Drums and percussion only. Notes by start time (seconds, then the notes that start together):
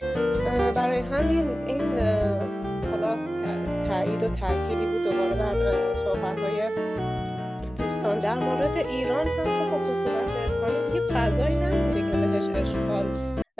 0.13 shaker
0.33 shaker
0.54 shaker
0.74 shaker
0.95 shaker
7.78 shaker
7.99 shaker
8.20 shaker
8.42 shaker
8.62 shaker
8.82 shaker
9.02 shaker
9.24 shaker
9.44 shaker
9.65 shaker
9.85 shaker
10.05 shaker
10.27 shaker
10.47 shaker
10.67 shaker
10.88 shaker
11.08 shaker
11.29 shaker
11.49 shaker
11.70 shaker
11.90 shaker
12.10 shaker
12.31 shaker
12.51 shaker
12.72 shaker
12.94 shaker
13.14 shaker
13.35 shaker